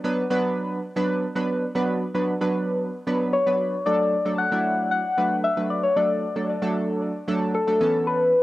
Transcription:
0.04 F#3 B3 D4 B4
0.30 F#3 B3 D4 B4
0.96 F#3 B3 D4 B4
1.35 F#3 B3 D4 B4
1.75 F#3 B3 D4 B4
2.14 F#3 B3 D4 B4
2.41 F#3 B3 D4 B4
3.07 F#3 B3 D4 B4
3.33 C#5
3.46 F#3 B3 D4 B4
3.86 F#3 A3 D4 A4 D5
4.25 F#3 A3 D4 A4
4.38 F#5
4.51 F#3 A3 D4 E4
4.91 F#5
5.17 F#3 A3 D4 B4
5.44 E5
5.57 F#3 A3 D4 B4
5.70 D5
5.83 C#5
5.96 F#3 A3 D4 A4 D5
6.36 F#3 A3 D4 A4
6.62 F#3 A3 D4 A4
7.28 F#3 A3 D4 A4
7.55 A4
7.67 F#3 A3 D4 A4
7.80 E3 B3 C#4 A4
8.07 B4

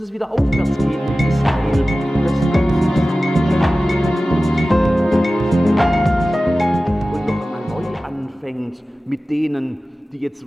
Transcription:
0.37 C#2 C#3 G#3 C4 F4, kick, shaker
0.53 muted conga, low conga, claves
0.65 shaker
0.79 C#2, muted conga, shaker
0.93 shaker
1.08 low conga
1.19 C#2, high conga, claves, shaker
1.34 shaker
1.46 kick, clap, shaker
1.61 G#1
1.73 kick, muted conga, shaker
1.88 high conga, claves, shaker
2.00 shaker
2.15 C#2, high conga
2.28 shaker
2.42 muted conga, high conga, shaker
2.53 D#2 F#3 D#4 F4 C#5, kick, claves, shaker
2.69 muted conga, low conga
2.82 shaker
2.95 D#2 F#3 D#4 F4 C#5, muted conga, shaker
3.09 shaker
3.23 claves
3.35 D#2, high conga, shaker
3.48 F#3 D#4 F4, shaker
3.52 C#5
3.62 kick, clap, shaker
3.77 C#2
3.89 claves, shaker
4.04 high conga, shaker
4.16 shaker
4.31 D#2, high conga
4.43 shaker
4.58 high conga, claves, shaker
4.70 F2 C3 G#3 D#4 F4 C5, kick, shaker
4.85 muted conga, low conga
4.97 shaker
5.11 F2 G#3 D#4 F4 C5, muted conga, shaker
5.24 claves, shaker
5.40 low conga
5.52 F2, high conga, shaker
5.63 G#3 D#4 F4, shaker
5.68 C5
5.79 F5, kick, clap, shaker
5.93 D#2, claves
6.06 kick, muted conga, shaker
6.20 high conga, shaker
6.33 D#5, shaker
6.47 F2, high conga
6.60 G#5, claves, shaker
6.74 muted conga, high conga, shaker
6.85 G#1 G#3 D#4 F#4 C5, kick, shaker
7.01 muted conga, low conga
7.14 shaker
7.27 G#1 G#3 D#4 F#4 C5, muted conga, claves, shaker
7.41 shaker
7.67 G#1, high conga, shaker
7.81 G#3 D#4 F#4, shaker
7.85 C5
7.95 kick, clap, claves, shaker
8.09 F#1
8.23 shaker
8.36 high conga, shaker
8.50 shaker
8.63 G#2, high conga, claves
8.75 G#3 D#4 F#4 A#4, shaker
8.91 high conga, shaker

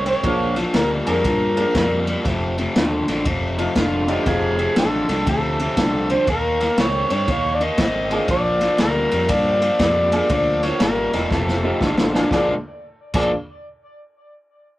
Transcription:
Already playing: C2
0.06 D#3 C4 C#5, ride
0.23 A#1 A#2 F3 G#3 A#3 D4 F4, kick, ride
0.56 A#2 F3, snare, ride
0.74 D2 A#2 G3 A#4, snare, ride
1.05 F2 A#2 F3 G3 G#3 A#3 D4 G#4 A#4, ride
1.24 G2 A#2 F3, kick, snare, ride
1.56 A#2 F3 G#3 A#3 D4 F4, ride
1.75 F2 A#2 G3, kick, snare, ride
2.07 A#2 G3, ride
2.25 F1 F2 C3, kick, snare, ride
2.58 F2 C3, ride
2.76 D#2 F2 D3, snare, ride
3.08 A1 F2 D3, snare, ride
3.25 F1 F2 C3, kick, ride
3.58 F2 C3 F3 A3 C4 D#4 F4, ride
3.75 F1 F2 D3 F4, kick, snare, ride
4.07 F2 D3 F3 A3 C4 D#4 F4 G4, ride
4.23 F1 F2 C3 F3 A3 C4 D#4 F4 G4, kick, snare, ride
4.28 G#4
4.59 F2 C3, ride
4.76 A1 F2 D3 A4, snare, ride
5.09 C2 F2 D3, snare, ride
5.27 D2 F2 C3 A4, kick, ride
5.59 F2 C3, ride
5.77 C2 F2 D3, kick, snare, ride
6.10 F2 D3 C5, ride
6.27 D#2 D#3 A#3 A#4, kick, ride
6.60 D#3 A#3, snare, ride
6.78 C#2 D#3 C4 C#5, snare, ride
7.10 G2 D#3 C4 C#5, ride
7.28 D#2 D#3 A#3 C#5, kick, snare, ride
7.54 D5
7.61 D#3 A#3 D#5, ride
7.78 G#1 D#3 C4, kick, snare, ride
8.10 D#3 G#3 A#3 C4 D4 F4 G#4, ride
8.28 A#1 A#2 F3 D5, kick, snare, ride
8.61 A#2 F3, snare, ride
8.78 D2 A#2 G3 A#4, snare, ride
9.11 F2 A#2 G3, ride
9.29 G2 A#2 F3 D5, kick, snare, ride
9.62 A#2 F3, ride
9.79 F2 A#2 G3, kick, snare, ride
10.12 A#2 G3 G#3 A#3 D4 F4 G#4, ride
10.29 D2 A#2 F3 D5, kick, ride
10.63 A#2 F3 C#5, snare, ride
10.80 G#1 A#2 G3 A#4, snare, ride
11.13 E1 A#2 G3 A3 C4 D#4 F4 A4, snare, ride
11.31 F1 F2 C3 A4, kick, snare
11.48 snare
11.63 F2 C3 A3 C4 D#4 F4 G4
11.81 A1 F2 D3, kick, snare
11.98 snare
12.13 F2 D3 G#3 A#3 D4 F4 G#4, snare
12.31 A#1 A#2 F3 G#3 A#3 D4 F4 G#4 D5, kick, snare
13.14 A#1 A#2 F3 G#3 A#3 D4 F4 G#4 D5, kick, crash

